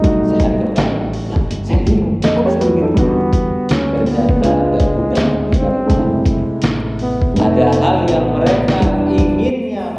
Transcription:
Already playing: D#4
0.02 B1 G3 A3 D#4, kick, closed hi-hat
0.06 F#4
0.40 kick, closed hi-hat
0.62 muted fretless electric bass stroke
0.76 A1, snare, closed hi-hat
1.13 open hi-hat
1.36 kick
1.50 G1, closed hi-hat
1.73 kick
1.87 kick, closed hi-hat
2.22 F2 A4 D#5, snare, closed hi-hat
2.45 G4 C#5
2.60 F#4 B4, closed hi-hat
2.82 D#4 A4
2.94 E2 D3 G3 B3, kick, closed hi-hat
2.99 B3 F#4
3.33 kick, closed hi-hat
3.55 muted fretless electric bass stroke
3.69 D2, snare, closed hi-hat
3.73 C#4
4.06 B3, open hi-hat
4.29 kick
4.40 C#2 G#3 D4 B4, closed hi-hat
4.46 G#3 F4
4.80 kick, closed hi-hat
5.15 D2, snare, closed hi-hat
5.52 C4, kick, closed hi-hat
5.75 muted fretless electric bass stroke
5.87 F#1 C3 G#3 A3, kick, closed hi-hat
5.92 D4
5.99 E4
6.26 kick, closed hi-hat
6.48 muted fretless electric bass stroke
6.62 A1, snare, closed hi-hat
6.99 B3, open hi-hat
7.22 kick
7.34 F1 C3 G3 A3 B3, closed hi-hat
7.39 A3 D#4
7.72 closed hi-hat
8.08 A1 B3, closed hi-hat
8.47 snare, closed hi-hat
8.68 snare
8.80 E1 G3 B3 D4, kick, closed hi-hat
8.85 D4 E4
9.18 kick, closed hi-hat

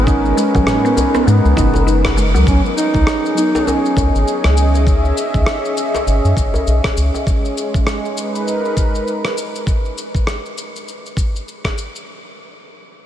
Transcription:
Already playing: G#1 G#3 D#4 A#4 B4
0.06 C#4 D#4, kick, shaker
0.25 shaker
0.37 G#3, shaker
0.55 G#1 F#3, kick, djembe tone, shaker
0.67 cross-stick, mid tom, shaker
0.85 B3, shaker
0.97 djembe bass, shaker
1.15 B3, djembe slap, shaker
1.27 G#2 G#3 B3, shaker
1.45 C#2, djembe tone, shaker
1.56 F#1 D#4, kick, mid tom, djembe tone, shaker
1.74 djembe slap, djembe bass, shaker
1.87 D#4, shaker
2.05 kick, cross-stick, djembe tone, shaker
2.17 G#3, shaker
2.34 C#2 F#3, djembe tone, shaker
2.45 C#2 F#3 B3 C#4, kick, shaker
2.49 D#4
2.66 shaker
2.77 D#4, shaker
2.94 C#2, kick, djembe tone, shaker
3.02 G#4
3.07 cross-stick, shaker
3.15 D#5
3.26 shaker
3.35 F#3 B3 D#4, shaker
3.55 djembe slap, shaker
3.67 C#4, djembe tone, shaker
3.85 shaker
3.96 C#2, kick, djembe slap, djembe bass, shaker
4.14 G#1, shaker
4.28 shaker
4.44 C#2, cross-stick, shaker
4.57 shaker
4.64 E5
4.74 djembe slap, shaker
4.87 kick, shaker
5.05 shaker
5.17 shaker
5.34 C#2, kick, shaker
5.46 cross-stick, shaker
5.65 shaker
5.77 shaker
5.95 djembe slap, shaker
6.06 G#1, shaker
6.24 F#2, shaker
6.37 G#1, kick, shaker
6.54 djembe slap, djembe bass, shaker
6.67 B1, shaker
6.84 kick, cross-stick, shaker
6.97 C#2, shaker
7.14 djembe tone, shaker
7.27 G#3, kick, shaker
7.45 shaker
7.58 shaker
7.74 kick, shaker
7.87 cross-stick, shaker
8.05 D#4, shaker
8.17 B4, shaker
8.35 A#4, shaker
8.48 shaker
8.65 shaker
8.77 kick, shaker
8.95 shaker
9.08 shaker
9.25 cross-stick, shaker
9.38 shaker
9.55 shaker
9.67 kick, shaker
9.85 shaker
9.98 shaker
10.15 kick, shaker
10.27 cross-stick, shaker
10.46 shaker
10.58 shaker
10.76 shaker
10.88 shaker
11.06 shaker
11.17 kick, shaker
11.36 shaker
11.48 shaker
11.65 kick, cross-stick, shaker
11.78 shaker
11.95 shaker

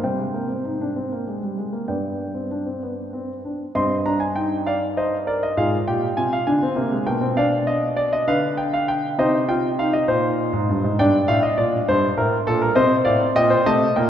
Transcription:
0.03 C3 G3 C5 G5
0.19 G#3
0.34 A#3
0.48 C4
0.65 D#4
0.81 D4
0.96 C4
1.12 A#3
1.27 G#3
1.43 G3
1.58 G#3
1.73 A#3
1.88 G2 B3 D5 G5
2.34 C4
2.51 D4
2.66 C4
2.83 B3
3.13 C4
3.45 D4
3.75 G2 C4 D#5 C6
4.06 D4 A#5
4.20 G#5
4.35 D#4 G5
4.67 D5 F5
4.97 C5 D#5
5.27 A#4 D5
5.43 D#5
5.57 G#2 F4 G#4 F5
5.87 A#2 G4 G5
6.17 C3 F4 G#5
6.33 F5
6.47 D3 D4 G#5
6.63 C4
6.76 C3 A#3
6.91 G#3
7.06 B2 A#3 G5
7.21 C4
7.37 D4 D5 F5
7.67 D#5
7.97 D5
8.13 D#5
8.28 D3 B4 F5
8.57 G5
8.73 F5
8.88 G5
9.19 C3 D#4 C5 D#5
9.49 F4 G5
9.79 D#4 F5
9.93 D#5
10.08 A#2 C5
10.53 G#2
10.69 G2
10.84 G#2
10.99 G2 D4 D5 G5
11.28 A2 F5
11.43 D#5
11.57 A#2 D5
11.88 G2 C5
12.17 A2 A#4
12.47 A#2 A4
12.62 A#4
12.75 C3 C4 C5 D#5
13.05 A2 D5 F5
13.36 A#2 D#5 G5
13.50 C5
13.66 C3 A3 D#5 A5
13.96 A#2 A#3 G5

